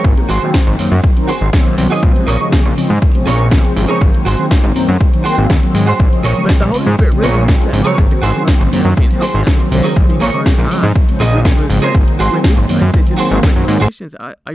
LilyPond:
<<
  \new Staff \with { instrumentName = "Clean electric guitar" } { \time 4/4 \key aes \mixolydian \tempo 4 = 121 r8 <ges' aes' c''>8 r4. <ges' aes' c''>8 r8. <ges' aes' ees''>16 | r8 <aes' bes' des''>8 r4. <aes' bes' des''>8 r8. <aes' bes' des''>16 | r8 <ges' aes' c''>8 r4. <ges' aes' c''>8 r8. <ges' aes' c''>16 | r8 <aes' bes' des''>8 r4. <aes' bes' des''>8 r8. <aes' bes' des''>16 |
r8 <ges' aes' c''>8 r4. <ges' aes' c''>8 r8. <ges' aes' bes'>16 | r8 <aes' bes' des''>8 r4. <aes' bes' ees''>8 r8. <aes' bes' c''>16 | r8 <ges' aes' c''>8 r4. <ges' aes' c''>8 r8. <ges' aes' c''>16 | }
  \new Staff \with { instrumentName = "Analog polysynth" } { \clef bass \time 4/4 \key aes \mixolydian <ees ges bes c'>8 r16 <ees ges bes c'>8. <ees ges bes c'>16 r8 <ees ges bes c'>16 r8 <ees ges bes c'>8 <ees ges bes c'>8 | <des f aes c'>8 r16 <des f aes>8. <des f aes c'>16 r8 <des f aes c'>16 r8 <des f aes c'>8 <des f aes c'>8 | <ees c'>8 r16 <ees ges bes c'>8. <ees ges bes c'>16 r8 <ees ges bes c'>16 <ees ges bes c'>16 <ees ges bes c'>8 <ees ges bes c'>8 r16 | <des f aes c'>8 r16 <des f aes>8. <des f aes c'>16 r8 <des f aes c'>16 r8 <des f aes c'>8 <des f aes c'>8 |
<ees ges c'>8 r16 <ees ges bes c'>8. <ees ges bes c'>16 r8 <ees ges bes c'>16 r8 <ees ges bes c'>8 <ees ges bes c'>8 | <des f aes>8 r16 <des f aes>8. <des f aes c'>16 r8 <des f aes c'>16 r8 <des f aes c'>8 <des f aes c'>8 | ges8 r16 <ees ges bes c'>8. <ees ges bes c'>16 r8 <ees ges bes c'>16 <ees ges bes c'>16 <ees ges bes c'>8 <ees ges bes c'>8 r16 | }
  \new Staff \with { instrumentName = "Analog synth bass" } { \clef bass \time 4/4 \key aes \mixolydian aes,,16 r16 aes,,16 r8 aes,,16 ges,16 ges,16 r8. aes,,16 r8 c,16 r16 | bes,,16 r16 bes,,16 r8 bes,,16 r16 aes,16 r8 bes,,8. r16 aes,,16 r16 | aes,,16 r16 aes,,16 r8 aes,,16 ges,16 ges,16 r8. aes,,16 ees,16 r16 aes,16 r16 | bes,,16 r16 bes,,16 r8 bes,,16 r16 aes,16 r8 bes,,8. r16 aes,,16 r16 |
aes,,16 r16 aes,,16 r8 aes,,16 ges,16 ges,16 r8. aes,,16 r8 c,16 r16 | bes,,16 r16 bes,,16 r8 bes,,16 r16 aes,16 r8 bes,,8. r16 aes,,16 r16 | aes,,16 r16 aes,,16 r8 aes,,16 ges,16 ges,16 r8. aes,,16 r16 ges,16 aes,16 aes,,16 | }
  \new DrumStaff \with { instrumentName = "Drums" } \drummode { \time 4/4 <hh bd>16 hh16 hho16 hh16 <hh bd sn>16 hh16 hho16 hh16 <hh bd>16 hh16 hho16 hh16 <hh bd sn>16 hh16 hho16 hho16 | <hh bd>16 hh16 hho16 hh16 <hh bd sn>16 hh16 hho16 hh16 <hh bd>16 hh16 hho16 hh16 <hh bd sn>16 hh16 hho16 hh16 | <hh bd>16 hh16 hho16 hh16 <hh bd sn>16 hh16 hho16 hh16 <hh bd>16 hh16 hho16 hh16 <hh bd sn>16 hh16 hho16 hho16 | <hh bd>16 hh16 hho16 hh16 <hh bd sn>16 hh16 hho16 hh16 <hh bd>16 hh16 hho16 hh16 <hh bd sn>16 hh16 hho16 hh16 |
<hh bd>16 hh16 hho16 hh16 <hh bd sn>16 hh16 hho16 hh16 <hh bd>16 hh16 hho16 hh16 <hh bd sn>16 hh16 hho16 hho16 | <hh bd>16 hh16 hho16 hh16 <hh bd sn>16 hh16 hho16 hh16 <hh bd>16 hh16 hho16 hh16 <hh bd sn>16 hh16 hho16 hh16 | <hh bd>16 hh16 hho16 hh16 <hh bd sn>16 hh16 hho16 hh16 <hh bd>16 hh16 hho16 hh16 <hh bd sn>16 hh16 hho16 hho16 | }
>>